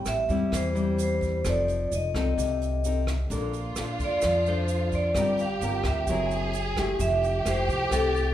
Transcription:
Already playing: nylon-string guitar A2 G3 C4 E4
0.06 upright bass A1, vibraphone E5, cross-stick, closed hi-hat, shaker
0.29 upright bass E2, nylon-string guitar G3 C4 E4, kick, closed hi-hat, shaker
0.52 upright bass E2, nylon-string guitar E3, vibraphone C5, kick, cross-stick, closed hi-hat, shaker
0.75 nylon-string guitar G3 C4 E4, closed hi-hat, shaker
0.98 closed hi-hat, shaker
1.03 vibraphone C5
1.21 kick, closed hi-hat, shaker
1.45 upright bass F1, nylon-string guitar F3 C4 D#4 A4, vibraphone D5, kick, cross-stick, closed hi-hat, shaker
1.68 closed hi-hat, shaker
1.92 upright bass F1, vibraphone D#5, closed hi-hat, shaker
2.14 upright bass C2, nylon-string guitar C4 D#4 A4, vibraphone D#5, kick, cross-stick, closed hi-hat, shaker
2.37 upright bass C2, nylon-string guitar C3, kick, closed hi-hat, shaker
2.62 closed hi-hat, shaker
2.84 nylon-string guitar C4 D#4 A4, closed hi-hat, shaker
3.07 kick, cross-stick, closed hi-hat, shaker
3.30 upright bass A#1, nylon-string guitar A#3 D4 A4 C5, violin section F4, kick, closed hi-hat, shaker
3.53 closed hi-hat, shaker
3.76 upright bass A#1, nylon-string guitar D4 A4 C5, cross-stick, closed hi-hat, shaker
3.99 upright bass F2, kick, closed hi-hat, shaker
4.04 vibraphone D5
4.21 upright bass F2, nylon-string guitar F3, kick, cross-stick, closed hi-hat, shaker
4.46 nylon-string guitar D4 A4 C5, vibraphone C5, closed hi-hat, shaker
4.68 closed hi-hat, shaker
4.92 vibraphone D5, kick, closed hi-hat, shaker
5.15 upright bass G1, nylon-string guitar G3 C4 F4 A#4, violin section G4, kick, cross-stick, closed hi-hat, shaker
5.37 vibraphone F5, closed hi-hat, shaker
5.61 upright bass G1, nylon-string guitar C4 F4 A#4, closed hi-hat, shaker
5.84 upright bass D2, vibraphone E5, kick, cross-stick, closed hi-hat, shaker
6.07 upright bass F#1, nylon-string guitar F#3 C4 E4 A#4, violin section G#4, kick, closed hi-hat, shaker
6.30 closed hi-hat, shaker
6.53 closed hi-hat, shaker
6.76 nylon-string guitar A3 E4 G4, kick, cross-stick, closed hi-hat, shaker
6.99 upright bass F1, nylon-string guitar F3, violin section G4, vibraphone E5, kick, closed hi-hat, shaker
7.23 closed hi-hat, shaker
7.45 upright bass F1, nylon-string guitar A3 E4 G4, vibraphone C5, cross-stick, closed hi-hat, shaker
7.68 upright bass C2, kick, closed hi-hat, shaker
7.91 upright bass C2, nylon-string guitar C3 A3 E4 G4, vibraphone A4, kick, cross-stick, closed hi-hat, shaker
8.14 vibraphone A4, closed hi-hat, shaker

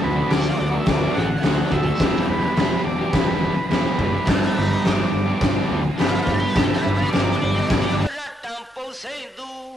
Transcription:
Already playing: overdriven electric guitar D3 A3 D4 F#4, transistor combo organ D4 F#4 A4
0.03 picked electric bass D2, transistor combo organ B4
0.15 overdriven electric guitar D4 F#4
0.19 overdriven electric guitar A3
0.28 picked electric bass D2, overdriven electric guitar D3 A3 D4, transistor combo organ D4 F#4 A4 D5, snare, crash
0.33 overdriven electric guitar F#4
0.58 picked electric bass D2, transistor combo organ D4 F#4 A4, muted overdriven electric guitar stroke
0.71 overdriven electric guitar A3 D4 F#4
0.80 transistor combo organ E5
0.86 picked electric bass D2, transistor combo organ D4 F#4 A4 D5, kick, snare, crash
1.00 overdriven electric guitar D4 F#4
1.04 overdriven electric guitar A3
1.14 picked electric bass A1, overdriven electric guitar D3 A3 D4, transistor combo organ F#5
1.18 overdriven electric guitar F#4
1.30 muted overdriven electric guitar stroke
1.42 picked electric bass D2, overdriven electric guitar D3 A3 D4, transistor combo organ D4 F#4 A4, snare, crash
1.47 overdriven electric guitar F#4
1.70 picked electric bass D2, overdriven electric guitar D3 A3 D4 F#4, transistor combo organ E5, kick
1.85 overdriven electric guitar D4 F#4
1.89 overdriven electric guitar A3
1.98 picked electric bass E1, overdriven electric guitar E2 B2 E3 G3 B3, transistor combo organ E4 G4 B4, kick, snare, crash
2.03 overdriven electric guitar G4
2.28 picked electric bass E1, transistor combo organ B4
2.41 overdriven electric guitar G3 B3 G4
2.45 overdriven electric guitar E3
2.56 picked electric bass E1, overdriven electric guitar E2 B2 E3 G3, transistor combo organ E4 G4 A4, snare, crash
2.60 overdriven electric guitar B3 G4
2.83 picked electric bass E1, transistor combo organ E4 G4 D5, muted overdriven electric guitar stroke
2.98 overdriven electric guitar G3 B3 G4
3.03 overdriven electric guitar E3
3.12 picked electric bass E1, transistor combo organ E4 G4 A4 B4, kick, snare, crash
3.26 overdriven electric guitar E3 G3 B3 G4
3.41 overdriven electric guitar E3 G3 B3
3.45 overdriven electric guitar G4
3.56 muted overdriven electric guitar stroke
3.69 picked electric bass E1, overdriven electric guitar E2 B2 E3, transistor combo organ E4 G4 B4, snare, crash
3.73 overdriven electric guitar G3 B3 G4
3.98 picked electric bass F#1, overdriven electric guitar E3 G3 B3 G4, kick
4.12 overdriven electric guitar G3 B3 G4
4.16 overdriven electric guitar E3
4.26 picked electric bass G1, overdriven electric guitar G2 D3 G3 B3 D4, transistor combo organ D4 G4 A4 B4, kick, snare, crash
4.31 overdriven electric guitar G4
4.57 picked electric bass G1, transistor combo organ B4
4.69 overdriven electric guitar B3 D4 G4
4.74 overdriven electric guitar G3
4.83 picked electric bass G1, overdriven electric guitar G2 D3 G3 B3 D4, transistor combo organ D4 G4 B4, snare, crash
4.87 overdriven electric guitar G4, transistor combo organ D5
5.11 picked electric bass G1, transistor combo organ D4 G4 B4, muted overdriven electric guitar stroke
5.26 overdriven electric guitar B3 D4 G4
5.30 overdriven electric guitar G3
5.39 picked electric bass G1, transistor combo organ D4 G4 B4 D5, kick, snare, crash
5.54 overdriven electric guitar B3 D4 G4
5.59 overdriven electric guitar G3
5.67 picked electric bass D2, overdriven electric guitar G3 B3 D4
5.72 overdriven electric guitar G4
5.84 muted overdriven electric guitar stroke
5.96 picked electric bass G1, overdriven electric guitar G2 D3 G3 B3 D4, transistor combo organ D4 G4 A4 B4, snare, crash
6.00 overdriven electric guitar G4
6.25 picked electric bass G1, overdriven electric guitar G3 B3 D4 G4, kick
6.39 overdriven electric guitar G3 B3 D4 G4
6.53 picked electric bass G1, overdriven electric guitar G2 D3 G3 B3 D4, transistor combo organ D4 G4 A4, kick, crash
6.57 overdriven electric guitar G4, transistor combo organ B4, snare
6.81 transistor combo organ B4
6.85 picked electric bass G1
6.97 overdriven electric guitar B3 D4 G4
7.02 overdriven electric guitar G3
7.09 overdriven electric guitar G2 D3, transistor combo organ D4 G4 B4 D5, crash
7.13 picked electric bass G1, overdriven electric guitar G3 B3 D4 G4, snare
7.40 picked electric bass G1, transistor combo organ D4 G4 B4, muted overdriven electric guitar stroke
7.54 overdriven electric guitar B3 D4 G4
7.58 overdriven electric guitar G3
7.68 picked electric bass G1, transistor combo organ D4 G4 D5, kick, snare, crash
7.72 transistor combo organ B4
7.83 overdriven electric guitar B3 D4 G4
7.87 overdriven electric guitar G3
7.96 overdriven electric guitar G3 B3 D4
8.01 overdriven electric guitar G4

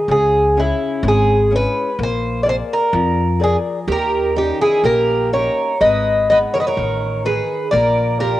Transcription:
Already playing: bouzouki G#4
0.08 upright bass C#2, nylon-string guitar C#3, bouzouki G#4
0.57 nylon-string guitar C#4 E4 G#4, bouzouki E4
1.03 upright bass G#1, nylon-string guitar G#3
1.08 bouzouki G#4
1.51 nylon-string guitar C#4 E4 G#4
1.56 bouzouki B4
1.99 upright bass A#1, nylon-string guitar A#3
2.03 bouzouki C5
2.43 nylon-string guitar G#4 A#4 D5, bouzouki D5
2.49 bouzouki C5
2.73 bouzouki A#4
2.93 upright bass F2, nylon-string guitar F3
3.40 nylon-string guitar G#4 A#4 D5, bouzouki G#4
3.88 upright bass D#2, nylon-string guitar D#3, twelve-string acoustic guitar G4
3.92 bouzouki A#4
4.36 nylon-string guitar C#4 D#4 G4, twelve-string acoustic guitar D#4, bouzouki G4
4.61 twelve-string acoustic guitar E4, bouzouki G#4
4.83 upright bass A#1, nylon-string guitar A#3, twelve-string acoustic guitar G4, bouzouki A#4
5.33 nylon-string guitar C#4 D#4 G4, twelve-string acoustic guitar A#4, bouzouki C#5
5.81 upright bass G#1, nylon-string guitar G#3, twelve-string acoustic guitar B4, bouzouki D#5
6.30 nylon-string guitar B3 D#4 G#4, twelve-string acoustic guitar B4, bouzouki D#5
6.54 twelve-string acoustic guitar A#4, bouzouki C#5
6.60 twelve-string acoustic guitar B4, bouzouki D#5
6.67 twelve-string acoustic guitar A#4, bouzouki C#5
6.77 upright bass A1, nylon-string guitar D#3
7.25 nylon-string guitar D#4 G#4 B4, twelve-string acoustic guitar G#4, bouzouki B4
7.71 upright bass A#1, nylon-string guitar A#3, twelve-string acoustic guitar A#4, bouzouki D5
8.20 nylon-string guitar F4 A#4 D5, twelve-string acoustic guitar G4, bouzouki A#4

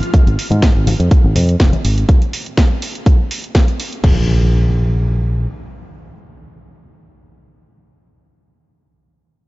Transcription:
Already playing: string machine F4 F5, downlifter
0.02 closed hi-hat, tambourine
0.14 muted fingered electric bass stroke, kick, closed hi-hat, tambourine, high conga
0.27 fingered electric bass G#1, closed hi-hat
0.38 open hi-hat, tambourine
0.50 fingered electric bass G#2, closed hi-hat, tambourine, high conga
0.62 kick, snare, closed hi-hat
0.75 fingered electric bass G#1
0.86 open hi-hat, tambourine, high conga
1.00 fingered electric bass F2, closed hi-hat, tambourine
1.11 muted fingered electric bass stroke, kick, closed hi-hat
1.24 fingered electric bass G#1, tambourine, high conga
1.36 fingered electric bass F2, open hi-hat, tambourine, low conga
1.48 closed hi-hat, tambourine
1.60 fingered electric bass F1, kick, snare, closed hi-hat
1.73 closed hi-hat, tambourine, high conga
1.84 fingered electric bass G#1, open hi-hat, tambourine
1.97 closed hi-hat, tambourine
2.09 kick, closed hi-hat
2.22 closed hi-hat
2.33 open hi-hat
2.46 closed hi-hat
2.57 kick, snare, closed hi-hat
2.82 open hi-hat
2.95 closed hi-hat
3.06 kick, closed hi-hat
3.31 open hi-hat
3.44 closed hi-hat
3.55 kick, snare, closed hi-hat
3.68 closed hi-hat
3.80 open hi-hat
3.93 closed hi-hat
4.04 fingered electric bass A#1, kick, crash, impact

